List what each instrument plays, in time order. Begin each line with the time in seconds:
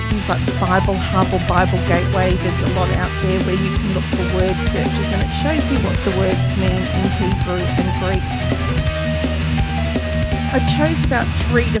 Already playing: picked electric bass A2, distorted electric guitar A3
0.11 picked electric bass E1, distorted electric guitar E2 B2 E3, kick, crash
0.29 picked electric bass E1, distorted electric guitar E2 B2, crash
0.39 distorted electric guitar E2 B2
0.47 picked electric bass E1, distorted electric guitar E2 B2, lead electric guitar B4, snare, crash
0.57 lead electric guitar E5
0.66 picked electric bass E1, distorted electric guitar E2 B2, lead electric guitar G5, crash
0.73 distorted electric guitar E2 B2, lead electric guitar B5
0.79 lead electric guitar A5
0.84 picked electric bass E1, distorted electric guitar E2 B2, lead electric guitar G5, kick, crash
0.94 distorted electric guitar E2 B2, lead electric guitar F#5
1.03 distorted electric guitar E2 B2, lead electric guitar E5, crash
1.12 distorted electric guitar E2 B2, lead electric guitar D#5
1.22 picked electric bass E1, distorted electric guitar E2 B2, lead electric guitar E5, snare, crash
1.31 distorted electric guitar E2 B2, lead electric guitar F#5
1.39 picked electric bass E1, distorted electric guitar E2 B2, lead electric guitar E5, crash
1.47 distorted electric guitar E2 B2, lead electric guitar D#5, kick
1.53 lead electric guitar F#5
1.57 picked electric bass E1, distorted electric guitar E2 B2, lead electric guitar G5, kick, crash
1.68 lead electric guitar E5
1.76 picked electric bass E1, distorted electric guitar E2 B2, lead electric guitar B4, crash
1.85 distorted electric guitar E2 B2, lead electric guitar G4
1.93 picked electric bass E1, distorted electric guitar E2 B2, lead electric guitar G4, snare, crash
2.05 lead electric guitar B4
2.12 distorted electric guitar E2 B2, lead electric guitar A4, crash
2.22 distorted electric guitar E2 B2, lead electric guitar C5
2.30 picked electric bass E1, distorted electric guitar E2 B2, lead electric guitar B4, kick, crash
2.40 distorted electric guitar E2 B2, lead electric guitar E4
2.49 picked electric bass E1, distorted electric guitar E2 B2, lead electric guitar G4, crash
2.57 distorted electric guitar E2 B2, lead electric guitar B4
2.66 picked electric bass E1, distorted electric guitar E2 B2, lead electric guitar B4, snare, crash
2.76 distorted electric guitar E2 B2, lead electric guitar A4
2.85 picked electric bass D2, distorted electric guitar E2 B2, lead electric guitar F#4, crash
2.94 distorted electric guitar E2 B2, lead electric guitar A4, kick
3.03 picked electric bass D#2, distorted electric guitar D#3 A#3 D#4, lead electric guitar G4, kick, crash
3.22 picked electric bass D#2, distorted electric guitar D#3 A#3, crash
3.31 distorted electric guitar D#3 A#3
3.39 picked electric bass D#2, distorted electric guitar D#3 A#3, snare, crash
3.57 picked electric bass D#2, distorted electric guitar D#3 A#3, crash
3.67 distorted electric guitar D#3 A#3
3.76 picked electric bass D#2, distorted electric guitar D#3 A#3, kick, crash
3.85 distorted electric guitar D#3 A#3
3.94 distorted electric guitar D#3 A#3, crash
4.02 distorted electric guitar D#3 A#3
4.11 picked electric bass D#2, distorted electric guitar D#3 A#3, snare, crash
4.20 distorted electric guitar D#3 A#3, lead electric guitar A#4
4.29 picked electric bass D#2, distorted electric guitar D#3 A#3, lead electric guitar D#5, crash
4.40 distorted electric guitar D#3 A#3, lead electric guitar F#5, kick
4.48 picked electric bass D#2, distorted electric guitar D#3 A#3, lead electric guitar G5, kick, crash
4.58 lead electric guitar A#4
4.66 picked electric bass D#2, distorted electric guitar D#3 A#3, lead electric guitar D#5, kick, crash
4.75 distorted electric guitar D#3 A#3, lead electric guitar F#5
4.84 picked electric bass D#2, distorted electric guitar D#3 A#3, lead electric guitar G5, snare, crash
4.93 lead electric guitar A#4
5.03 distorted electric guitar D#3 A#3, lead electric guitar D#5, crash
5.12 distorted electric guitar D#3 A#3, lead electric guitar F#5
5.21 picked electric bass D#2, distorted electric guitar D#3 A#3, lead electric guitar G5, kick, crash
5.30 distorted electric guitar D#3 A#3
5.39 picked electric bass D#2, distorted electric guitar D#3 A#3, crash
5.48 distorted electric guitar D#3 A#3, lead electric guitar E5
5.58 picked electric bass D#2, distorted electric guitar D#3 A#3, lead electric guitar D#5, snare
5.66 distorted electric guitar D#3 A#3, lead electric guitar A#4
5.76 picked electric bass F#2, distorted electric guitar D#3 A#3, lead electric guitar A4, floor tom
5.85 distorted electric guitar D#3 A#3, lead electric guitar C5
5.94 picked electric bass E1, distorted electric guitar E2 B2 E3, lead electric guitar B4, kick, crash
6.03 lead electric guitar C5
6.11 picked electric bass E1, distorted electric guitar E2 B2, lead electric guitar D#5, crash
6.21 distorted electric guitar E2 B2, lead electric guitar E5
6.29 picked electric bass E1, distorted electric guitar E2 B2, lead electric guitar G5, snare, crash
6.39 lead electric guitar E5
6.49 picked electric bass E1, distorted electric guitar E2 B2, crash
6.60 distorted electric guitar E2 B2
6.65 picked electric bass E1, distorted electric guitar E2, lead electric guitar E5, kick, crash
6.69 distorted electric guitar B2, lead electric guitar F#5
6.77 distorted electric guitar E2 B2, lead electric guitar E5
6.84 distorted electric guitar E2 B2, lead electric guitar D#5, crash
6.94 distorted electric guitar E2 B2, lead electric guitar F#5
7.03 picked electric bass E1, distorted electric guitar E2 B2, lead electric guitar G5, snare, crash
7.12 distorted electric guitar E2 B2, lead electric guitar F#5
7.22 picked electric bass E1, distorted electric guitar E2 B2, lead electric guitar A5, crash
7.31 distorted electric guitar E2 B2, lead electric guitar G5, kick
7.40 picked electric bass E1, distorted electric guitar E2 B2, lead electric guitar G5, kick, crash
7.49 lead electric guitar F#5
7.59 picked electric bass E1, distorted electric guitar E2 B2, lead electric guitar D#5, crash
7.67 distorted electric guitar E2 B2, lead electric guitar F#5
7.77 picked electric bass E1, distorted electric guitar E2 B2, lead electric guitar G5, snare, crash
7.88 lead electric guitar A5
7.94 distorted electric guitar E2 B2, lead electric guitar G5, crash
8.04 distorted electric guitar E2 B2, lead electric guitar F#5
8.12 picked electric bass E1, distorted electric guitar E2 B2, lead electric guitar G5, kick, crash
8.23 distorted electric guitar E2 B2
8.31 picked electric bass E1, distorted electric guitar E2 B2, lead electric guitar F#5, crash
8.40 distorted electric guitar E2 B2, lead electric guitar D#5
8.50 picked electric bass E1, distorted electric guitar E2 B2, lead electric guitar E5, snare, crash
8.58 distorted electric guitar E2 B2, lead electric guitar G4
8.69 picked electric bass D2, distorted electric guitar E2 B2, lead electric guitar B4, crash
8.78 distorted electric guitar E2 B2, lead electric guitar D#5, kick
8.86 picked electric bass D#2, distorted electric guitar D#3 A#3 D#4, kick, crash
9.05 picked electric bass D#2, distorted electric guitar D#3 A#3, crash
9.14 distorted electric guitar D#3 A#3
9.23 picked electric bass D#2, distorted electric guitar D#3 A#3, snare, crash
9.41 picked electric bass D#2, distorted electric guitar D#3 A#3, crash
9.51 distorted electric guitar D#3 A#3
9.58 picked electric bass D#2, distorted electric guitar D#3 A#3, lead electric guitar G5, kick, crash
9.69 distorted electric guitar D#3 A#3
9.77 distorted electric guitar D#3 A#3, lead electric guitar E5, crash
9.86 distorted electric guitar D#3 A#3
9.95 picked electric bass D#2, distorted electric guitar D#3 A#3, lead electric guitar D#5, snare, crash
10.04 distorted electric guitar D#3 A#3
10.13 picked electric bass D#2, distorted electric guitar D#3 A#3, crash
10.23 distorted electric guitar D#3 A#3, kick
10.32 picked electric bass D#2, distorted electric guitar D#3 A#3, lead electric guitar G5, kick, snare
10.50 picked electric bass D#2, distorted electric guitar D#3 A#3, lead electric guitar G5
10.59 distorted electric guitar D#3 A#3
10.68 picked electric bass D#2, distorted electric guitar D#3 A#3, high tom
10.86 distorted electric guitar D#3 A#3
10.95 distorted electric guitar D#3 A#3
11.04 picked electric bass D#2, distorted electric guitar D#3 A#3, kick, mid tom
11.13 distorted electric guitar D#3 A#3
11.22 picked electric bass D#2, distorted electric guitar D#3 A#3, mid tom
11.31 distorted electric guitar D#3 A#3
11.39 picked electric bass D#2, distorted electric guitar D#3 A#3, floor tom
11.49 distorted electric guitar D#3 A#3
11.57 picked electric bass D#2, distorted electric guitar D#3 A#3, floor tom
11.66 distorted electric guitar D#3 A#3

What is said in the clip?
things like Bible Hub or Bible Gateway. There's a lot out there where you can look for word searches, and it shows you what the words mean in Hebrew and Greek. I chose about three to